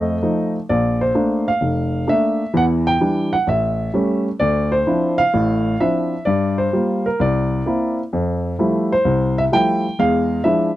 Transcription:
grand piano
Already playing: F2 A3 D#5
0.22 F3 A3 D#4
0.69 A#1 D5
1.01 C5
1.15 A3 A#3 D4
1.48 F5
1.61 F1
2.07 A3 A#3 D4 E5
2.54 E2 E3 F#5
2.87 G5
3.01 E3 G3 D4
3.33 F#5
3.47 A1 E5
3.94 G3 A3 C#4
4.40 D2 D5
4.72 C5
4.87 F3 C4 D4 E4
5.18 F5
5.34 A1 A2
5.80 F3 C4 D4 E4 E5
6.25 G2 D5
6.58 C5
6.73 G3 A#3 F4
7.06 A#4
7.20 C2 D5
7.66 A#3 C4 E4
8.13 F2
8.59 F3 G3 A3 E4
8.92 C5
9.05 C2
9.38 E5
9.52 F3 G3 A3 E4 G5
9.99 E2 G#3 F5
10.44 F3 G#3 D4 E4 E5

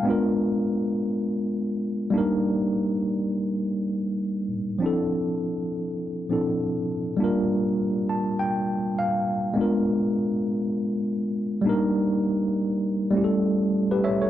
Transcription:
tine electric piano
0.03 G#3 B3 D4
0.08 F4 A#4
2.10 G3 A#3 D4
2.16 D#4 A#4
4.79 F3 C4 D4
4.84 E4 A4
6.30 F3 C4 D4 E4 A4
7.17 G3 A#3 D4
7.22 F4 A#4
8.09 A5
8.39 G5
8.99 F5
9.54 G#3 B3 D4
9.59 F4 A#4
11.61 G3 A#3
11.66 D4 D#4 A#4
13.11 G3 A3 C#4
13.16 E4 G4
13.24 A4
13.91 G4 B4
14.04 C#5 E5
14.22 A4 C#5

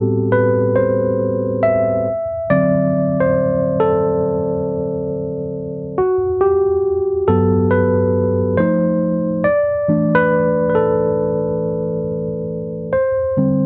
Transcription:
tine electric piano
Already playing: A2 G3 B3 C4 F#4 G4 A4
0.32 B4
0.76 C5
1.63 E5
2.50 D3 F#3 C4 D5
3.20 C5
3.80 A4
5.98 F#4
6.41 G4
7.28 G2 F#3 B3 A4
7.71 B4
8.57 F3 A3 D#4 C5
9.44 D5
9.88 E3 A3 D4
10.15 B4
10.70 B4
10.75 A4
12.93 C5
13.37 D3 G3 C4

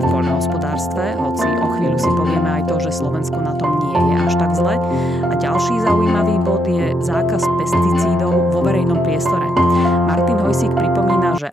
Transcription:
felt piano
0.03 F2 A5
0.27 C4 E5
0.50 F5
0.73 C4 A5
0.96 C5
1.18 C4 A5
1.39 A#3 E5 C6 A6
1.61 C4 A5
1.82 C3 C5
2.03 F2 C6
2.27 C4
2.36 F5
2.68 C5
3.00 C3
3.33 F5
3.64 C6
3.95 F2 A5
4.18 C4
4.27 F5
4.58 C5
4.91 C3
5.23 F5
5.55 C6
5.87 F2 C6
6.07 C4
6.17 E5
6.46 C5
6.80 C3
7.13 E5
7.43 C6
7.73 F2 C6
7.92 C4
8.01 E5
8.31 C5
8.61 C3
8.95 E5
9.26 C6
9.56 F2 C6
9.76 C4
9.85 F5
10.17 C5
10.45 C3
10.77 F5
11.10 C6

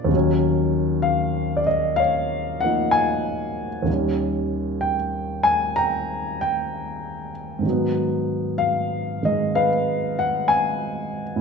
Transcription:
grand piano
Already playing: A#2 F3 G#3 D4 D5 F5
0.04 D#2
0.09 D#3 F#3
0.16 C#4
1.02 F5
1.57 D5
1.66 D#5
1.96 C#5 F5
2.61 F3 A#3 F#5
2.66 D#4
2.91 G#5
3.82 D#2 D#3
3.90 G3 C#4
4.81 G5
5.43 G#5
5.76 G5 A#5
6.41 G5
7.59 G#2 D#3
7.66 F#3 B3
8.58 F5
9.23 D#3 G#3 D#5
9.55 B4 F5
10.19 F#5
10.48 G#5
11.36 A2

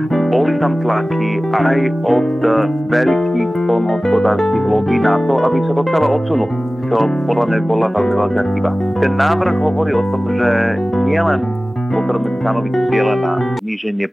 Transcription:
hollow-body jazz guitar
Already playing: G4
0.10 E3 B3 D4 G4 D5
0.45 D4
0.61 E3
0.96 G4
1.10 E3 B4
1.44 G4
1.59 E3 D4
2.08 C3 C4 D#4 A#4 D#5
2.41 D#4
2.57 D3
2.90 D#3
3.06 F3 F4 A4 D#5
3.40 A4
3.55 F3
3.89 D#5
4.03 G2 B3 B4
4.39 A4
4.53 C3
4.86 D3 G4
5.02 E3 B3 D4 A4
5.38 B4
5.52 E3
5.87 C5
6.00 A2 A3 C4 E4
6.35 C4
6.50 B2
6.83 C3
6.99 D3 F#3 C4 E4
7.33 C4
7.48 E3
7.81 F#3
7.96 G2 G3 B3 F#4 B4
8.30 B3
8.45 G2
8.80 F#4
8.95 G2 B4
9.29 F#4
9.45 G2 B3
9.93 G2 B4
10.29 B3
10.42 G2
10.78 F#4
10.93 G2 B4
11.27 F#4
11.42 A2
11.76 B2
11.90 C3 G3 B3 E4 B4
12.26 B3
12.41 C3
12.74 F#4
12.89 C3 G4
13.25 F#4
13.38 B2 G4

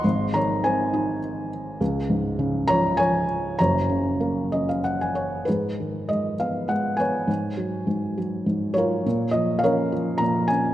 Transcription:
felt piano
Already playing: D#5 C6
0.04 G#1 G#2
0.34 D#3 C#5 A#5
0.64 C4 C5 G#5
0.93 D#4
1.81 C#2
2.10 G#2
2.39 C#3
2.68 F3 C#5 A#5
2.97 C#5 G#5
3.59 F#1 F#2 C#5 A#5
3.89 C#3
4.20 A#3
4.52 C#4 D#5
4.69 F5
4.84 F#5
5.01 G#5
5.15 C#5
5.45 D#4 G#4 B4
5.50 G#2
5.80 D#3
6.09 G#3 D#5
6.40 B3 F5
6.68 G#3 F#5
6.97 B3 B4 C#5 G#5
7.28 G#2
7.57 F#3
7.87 G#2
8.18 F#3
8.46 G#2
8.74 F#3 F4 C#5
8.78 A#4
9.06 A#2
9.31 F3 D#5
9.59 F5
9.63 C#4 A#4 C#5
9.92 F3
10.18 A#2 A#5
10.48 C#4 G#5

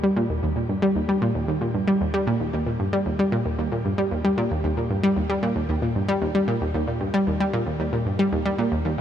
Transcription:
synth arpeggio sound
0.03 G3
0.16 A#2
0.30 D#2
0.43 D#2
0.56 A#2
0.69 G2
0.82 G3
0.96 D#2
1.09 G3
1.22 A#2
1.35 D#2
1.48 D#2
1.61 A#2
1.74 G2
1.88 G3
2.01 D#2
2.14 G3
2.27 A#2
2.40 D#2
2.54 D#2
2.66 A#2
2.80 G2
2.93 G3
3.06 D#2
3.19 G3
3.32 A#2
3.46 D#2
3.59 D#2
3.72 A#2
3.85 G2
3.98 G3
4.11 D#2
4.24 G3
4.38 A#2
4.51 D#2
4.64 D#2
4.77 A#2
4.90 G2
5.03 G3
5.17 D#2
5.30 G3
5.43 A#2
5.56 D#2
5.69 D#2
5.82 A#2
5.96 G2
6.09 G3
6.22 D#2
6.35 G3
6.48 A#2
6.61 D#2
6.74 D#2
6.87 A#2
7.01 G2
7.14 G3
7.27 D#2
7.40 G3
7.53 A#2
7.66 D#2
7.80 D#2
7.93 A#2
8.06 G2
8.19 G3
8.32 D#2
8.45 G3
8.59 A#2
8.72 D#2
8.85 D#2

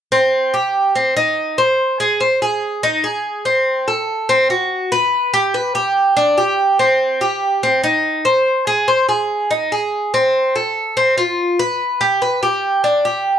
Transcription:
cuban tres
0.12 C4
0.54 G4
0.95 C4
1.17 D#4
1.58 C5
2.00 G#4
2.20 C5
2.42 G#4
2.83 D#4
3.04 G#4
3.45 C4
3.88 A4
4.29 C4
4.50 F#4
4.92 B4
5.34 G4
5.54 B4
5.75 G4
6.17 D4
6.38 G4
6.79 C4
7.21 G4
7.63 C4
7.84 D#4
8.25 C5
8.67 G#4
8.88 C5
9.09 G#4
9.51 D#4
9.72 G#4
10.14 C4
10.56 A4
10.97 C4
11.18 F4
11.59 B4
12.01 G4
12.22 B4
12.43 G4
12.84 D4
13.05 G4

